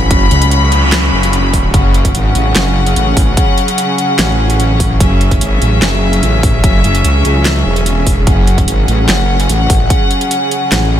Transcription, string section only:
0.00 11.00 C#3 medium
0.00 11.00 F#3 medium
0.00 11.00 C#4 medium
0.00 1.70 F#4 medium
0.00 1.73 B5 medium
1.74 11.00 G#4 medium
1.74 4.99 F#5 medium
5.00 8.26 E5 medium
8.27 11.00 F#5 medium

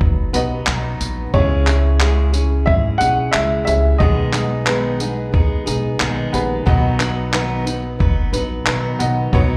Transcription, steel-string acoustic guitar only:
0.00 0.34 F#3 medium
0.00 0.34 B3 medium
0.00 0.33 D#4 medium
0.00 0.32 B4 medium
0.33 0.65 F#3 medium
0.33 0.66 B3 medium
0.33 0.67 D#4 medium
0.33 0.67 B4 medium
0.67 1.34 F#3 medium
0.67 1.34 B3 medium
0.67 1.34 D#4 medium
0.67 1.34 B4 medium
1.33 1.67 C#3 medium
1.33 1.67 G#3 medium
1.33 1.67 C#4 medium
1.33 1.67 E4 medium
1.33 1.66 G#4 medium
1.67 2.00 C#4 soft
1.67 2.00 E4 medium
1.67 2.00 G#4 medium
2.00 2.34 C#3 medium
2.00 2.34 G#3 medium
2.00 2.34 C#4 medium
2.00 2.33 E4 medium
2.00 2.31 G#4 medium
2.33 2.66 C#4 soft
2.33 2.67 E4 soft
2.33 2.66 G#4 medium
2.66 3.00 G#3 medium
2.66 3.00 C#4 medium
2.66 2.99 E4 medium
2.66 2.98 G#4 medium
2.99 3.33 C#4 soft
2.99 3.33 E4 soft
2.99 3.33 G#4 medium
3.33 3.99 C#3 medium
3.33 4.00 G#3 medium
3.33 4.00 C#4 medium
3.33 4.00 E4 medium
3.33 4.01 G#4 medium
3.99 4.33 B2 medium
3.99 4.33 D#3 medium
3.99 4.33 G#3 medium
3.99 4.33 B3 medium
3.99 4.33 D#4 medium
3.99 4.32 G#4 loud
4.33 4.66 G#3 soft
4.33 4.66 B3 soft
4.33 4.67 D#4 medium
4.33 4.66 G#4 medium
4.67 5.00 B2 medium
4.67 5.00 D#3 medium
4.67 5.00 G#3 medium
4.67 5.01 B3 medium
4.67 5.00 D#4 medium
4.67 4.99 G#4 medium
5.00 5.31 G#3 soft
5.00 5.32 B3 soft
5.00 5.33 D#4 soft
5.00 5.33 G#4 soft
5.32 5.66 G#3 medium
5.32 5.66 B3 medium
5.32 5.65 D#4 medium
5.32 5.65 G#4 medium
5.66 5.98 G#3 medium
5.66 5.99 B3 medium
5.66 5.99 D#4 medium
5.66 5.99 G#4 medium
5.99 6.66 D#3 medium
5.99 6.66 G#3 medium
5.99 6.66 B3 medium
5.99 6.67 D#4 medium
5.99 6.67 G#4 medium
6.66 6.99 B2 medium
6.66 7.00 D#3 loud
6.66 7.00 F#3 medium
6.66 7.00 B3 medium
6.66 6.99 D#4 medium
6.66 6.98 B4 loud
6.99 7.32 F#3 medium
6.99 7.32 B3 medium
6.99 7.33 D#4 medium
6.99 7.33 B4 medium
7.32 7.66 B2 medium
7.32 7.66 D#3 medium
7.32 7.66 F#3 medium
7.32 7.66 B3 medium
7.32 7.66 D#4 medium
7.32 7.65 B4 medium
7.66 7.98 F#3 soft
7.66 7.99 B3 soft
7.66 8.00 D#4 medium
7.66 8.00 B4 medium
7.99 8.33 F#3 medium
7.99 8.33 B3 medium
7.99 8.32 D#4 medium
7.99 8.31 B4 medium
8.33 8.66 F#3 medium
8.33 8.66 B3 medium
8.33 8.66 D#4 medium
8.33 8.66 B4 medium
8.66 9.32 B2 medium
8.66 9.32 D#3 medium
8.66 9.33 F#3 medium
8.66 9.33 B3 medium
8.66 9.34 D#4 medium
8.66 9.33 B4 loud
9.33 9.56 B2 loud
9.33 9.56 D#3 medium
9.33 9.56 F#3 medium
9.33 9.56 B3 loud
9.33 9.56 D#4 loud
9.33 9.56 B4 loud

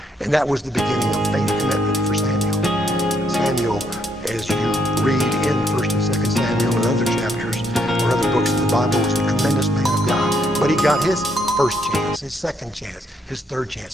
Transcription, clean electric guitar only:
0.77 1.45 G#2 medium
0.77 1.45 D#3 medium
0.77 1.45 G#3 medium
0.77 1.46 C4 medium
0.77 1.46 G#4 medium
1.47 2.61 G#2 medium
1.47 2.61 D#3 medium
1.47 2.62 G#3 medium
1.47 2.62 C4 medium
1.47 2.62 G#4 medium
2.63 3.31 F3 medium
2.63 3.31 G#3 medium
2.63 3.32 C#4 medium
2.63 3.32 G#4 medium
3.34 3.46 F3 medium
3.34 3.46 G#3 medium
3.34 3.47 C#4 medium
3.34 3.47 G#4 medium
4.49 5.17 G#2 medium
4.49 5.17 D#3 medium
4.49 5.18 G#3 medium
4.49 5.18 C4 medium
4.49 5.18 G#4 medium
5.19 6.33 G#2 medium
5.19 6.33 D#3 medium
5.19 6.34 G#3 medium
5.19 6.34 C4 medium
5.19 6.34 G#4 medium
6.35 7.03 A#2 medium
6.35 7.03 F3 medium
6.35 7.04 A#3 medium
6.35 7.04 C#4 medium
6.35 7.04 A#4 medium
7.06 7.18 A#2 medium
7.06 7.19 F3 soft
7.06 7.19 A#3 medium
7.06 7.19 C#4 medium
7.06 7.19 A#4 medium
7.75 7.85 A#2 medium
7.75 7.85 F3 medium
7.75 7.85 A#3 medium
7.75 7.85 C#4 medium
7.75 7.85 A#4 medium
7.87 8.20 A#2 medium
7.87 8.20 F3 medium
7.87 8.20 A#3 medium
7.87 8.20 C#4 medium
7.87 8.20 A#4 loud
8.21 8.89 G#2 medium
8.21 8.89 D#3 medium
8.21 8.90 G#3 medium
8.21 8.90 C4 medium
8.21 8.90 G#4 medium
8.91 10.05 G#2 medium
8.91 10.06 D#3 medium
8.91 10.06 G#3 medium
8.91 10.06 C4 medium
8.91 10.06 G#4 medium
10.07 10.75 F3 medium
10.07 10.75 G#3 medium
10.07 10.76 C#4 medium
10.07 10.76 G#4 medium
10.78 10.90 F3 medium
10.78 10.91 G#3 medium
10.78 10.91 C#4 medium
10.78 10.91 G#4 medium
11.94 12.16 G#2 medium
11.94 12.16 D#3 medium
11.94 12.16 G#3 medium
11.94 12.16 C4 medium
11.94 12.16 G#4 medium

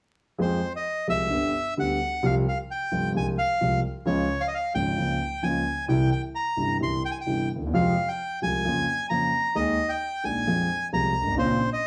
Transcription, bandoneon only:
0.41 0.73 C5 medium
0.76 1.07 D#5 medium
1.09 1.74 E5 medium
1.80 2.26 F#5 medium
2.25 2.35 F5 medium
2.48 2.58 F5 medium
2.71 3.13 G5 medium
3.17 3.27 G#5 medium
3.38 3.80 F5 medium
4.06 4.41 C#5 medium
4.41 4.47 F5 medium
4.48 4.54 D#5 medium
4.54 4.73 F5 medium
4.75 5.45 G5 medium
5.43 5.85 G#5 medium
5.89 6.10 G5 medium
6.12 6.22 G5 medium
6.35 6.77 A#5 medium
6.83 7.03 C6 medium
7.05 7.11 G5 medium
7.11 7.18 G#5 medium
7.21 7.49 G5 medium
7.74 8.09 F5 medium
8.08 8.40 G5 medium
8.43 9.07 G#5 medium
9.10 9.57 A#5 medium
9.56 9.91 D#5 medium
9.89 10.25 G5 medium
10.25 10.88 G#5 medium
10.94 11.35 A#5 medium
11.39 11.70 C5 medium
11.73 11.87 D#5 medium

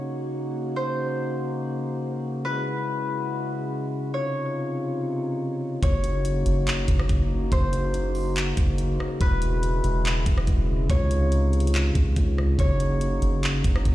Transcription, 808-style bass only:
5.83 6.43 F#1 loud
6.46 6.87 F#1 loud
6.88 7.09 F#1 loud
7.09 7.50 F#1 loud
7.52 8.53 F#1 loud
8.57 8.98 F#1 loud
9.21 9.82 E1 loud
9.84 10.25 E1 loud
10.26 10.47 E1 loud
10.47 10.88 E1 loud
10.90 11.91 C#2 loud
11.95 12.16 C#2 loud
12.17 12.57 C#2 loud
12.59 13.20 F#1 loud
13.22 13.63 F#1 loud
13.65 13.85 F#1 loud
13.85 13.94 F#1 loud

